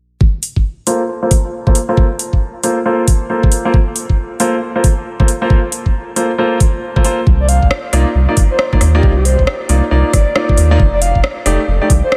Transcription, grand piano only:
0.87 1.01 A#3 medium
0.87 1.01 F4 medium
0.87 1.01 A4 medium
0.87 1.01 C5 medium
1.22 1.31 A#3 medium
1.22 1.31 F4 medium
1.22 1.31 A4 medium
1.22 1.31 C5 medium
1.67 1.75 A#3 medium
1.67 1.75 F4 medium
1.67 1.75 A4 medium
1.67 1.75 C5 medium
1.89 2.06 A#3 medium
1.89 2.06 F4 medium
1.89 2.06 A4 medium
1.89 2.06 C5 loud
2.63 2.77 A#3 medium
2.63 2.77 F4 medium
2.63 2.77 A4 medium
2.63 2.77 C5 medium
2.86 3.04 A#3 medium
2.86 3.04 F4 medium
2.86 3.04 A4 medium
2.86 3.04 C5 medium
3.30 3.62 A#3 medium
3.30 3.62 F4 medium
3.30 3.62 A4 medium
3.30 3.62 C5 medium
3.65 3.74 A#3 medium
3.65 3.74 F4 medium
3.65 3.74 A4 medium
3.65 3.74 C5 loud
4.40 4.54 A#3 medium
4.40 4.54 F4 medium
4.40 4.54 A4 medium
4.40 4.54 C5 medium
4.76 4.84 A#3 medium
4.76 4.84 F4 medium
4.76 4.84 A4 medium
4.76 4.84 C5 medium
5.20 5.28 A#3 medium
5.20 5.28 F4 medium
5.20 5.28 A4 medium
5.20 5.28 C5 medium
5.42 5.58 A#3 medium
5.42 5.59 F4 medium
5.42 5.58 A4 medium
5.42 5.59 C5 loud
6.16 6.30 A#3 medium
6.16 6.30 F4 medium
6.16 6.30 A4 medium
6.16 6.30 C5 medium
6.38 6.57 A#3 medium
6.38 6.57 F4 medium
6.38 6.57 A4 medium
6.38 6.57 C5 medium
6.96 7.03 A#3 medium
6.96 7.03 F4 medium
6.96 7.03 A4 medium
6.96 7.03 C5 medium
7.05 7.18 A#3 medium
7.05 7.18 F4 medium
7.05 7.18 A4 medium
7.05 7.18 C5 loud
7.93 8.07 A#3 medium
7.93 8.07 D#4 medium
7.93 8.07 F4 medium
7.93 8.07 D5 medium
8.29 8.37 A#3 medium
8.29 8.37 D#4 medium
8.29 8.37 F4 medium
8.29 8.37 D5 medium
8.73 8.81 A#3 medium
8.73 8.81 D#4 medium
8.73 8.81 F4 medium
8.73 8.81 D5 medium
8.95 9.11 A#3 medium
8.95 9.11 D#4 medium
8.95 9.11 F4 medium
8.95 9.11 D5 loud
9.69 9.83 A#3 medium
9.69 9.83 D#4 medium
9.69 9.83 F4 medium
9.69 9.83 D5 medium
9.91 10.10 A#3 medium
9.91 10.10 D#4 medium
9.91 10.10 F4 medium
9.91 10.10 D5 medium
10.36 10.68 A#3 medium
10.36 10.68 D#4 medium
10.36 10.68 F4 medium
10.36 10.68 D5 medium
10.71 10.79 A#3 medium
10.71 10.79 D#4 medium
10.71 10.79 F4 medium
10.71 10.79 D5 loud
11.46 11.60 A3 medium
11.46 11.59 D#4 medium
11.46 11.59 G4 medium
11.46 11.60 D5 medium
11.82 11.90 A3 medium
11.82 11.90 D#4 medium
11.82 11.90 G4 medium
11.82 11.90 D5 medium

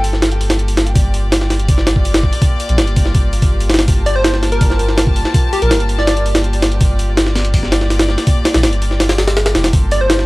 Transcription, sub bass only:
0.00 0.94 G1 medium
0.96 2.31 G1 loud
2.69 2.80 A#1 medium
2.78 3.87 G1 loud
3.88 5.24 G1 loud
5.62 5.72 A#1 medium
5.71 6.79 G1 loud
6.81 8.17 G1 loud
8.55 8.65 A#1 medium
8.64 9.54 G1 medium
9.55 9.72 F1 loud
9.73 10.26 G1 loud

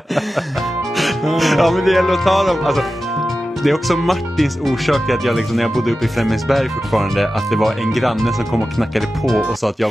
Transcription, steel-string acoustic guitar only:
0.57 1.93 A#2 medium
0.57 0.84 D4 medium
0.85 2.21 D4 soft
1.12 2.72 F3 medium
1.40 2.78 C4 medium
2.22 2.73 D4 medium
2.50 2.74 F4 medium
2.75 4.11 A#2 medium
2.75 4.66 F4 medium
3.03 4.39 D4 soft
3.30 4.90 F3 medium
3.57 4.94 C4 soft
4.12 4.93 F2 medium
4.40 4.91 D4 medium
4.67 4.94 F4 medium
4.93 6.28 G#2 medium
4.93 5.47 D#3 medium
4.93 5.21 C4 medium
4.93 5.21 D#4 medium
4.93 muted steel-string acoustic guitar stroke medium
5.21 5.36 C4 medium
5.36 6.55 D#4 soft
5.48 7.63 D#3 medium
5.75 7.92 C4 medium
6.29 7.08 G#2 medium
6.57 7.08 D#4 medium
6.84 7.08 G4 medium
7.10 muted steel-string acoustic guitar stroke medium
7.38 9.26 D#4 medium
7.64 9.28 D#3 medium
7.92 9.28 C4 soft
8.46 8.72 G#2 medium
8.72 8.99 G2 medium
8.99 9.27 G#2 medium
9.28 9.56 A#2 medium
9.28 9.43 C4 medium
9.43 9.54 D4 medium

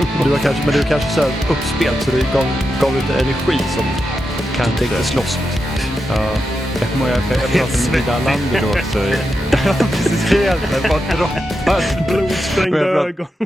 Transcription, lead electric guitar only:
0.00 0.38 A5 loud
0.45 0.64 F#5 medium
0.63 1.38 E5 medium
1.84 2.03 D5 medium
2.04 2.23 D5 medium
2.23 2.42 E5 medium
2.44 2.87 G5 medium
2.87 3.02 F#5 medium
3.03 4.16 A5 loud
11.12 11.30 A5 medium
11.30 11.71 F#5 medium
11.68 12.45 E5 medium
12.48 12.64 D5 medium

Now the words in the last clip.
Du var kanske, men du var kanske så här uppspelt så du gav, gav ut en energi som Kanske. du tänkte slåss. Liksom. Ja, jag kommer ihåg, jag, jag pratade med. Ida Lander då också. ja, precis. Helt, det bara droppar. Blodsprängda ögon.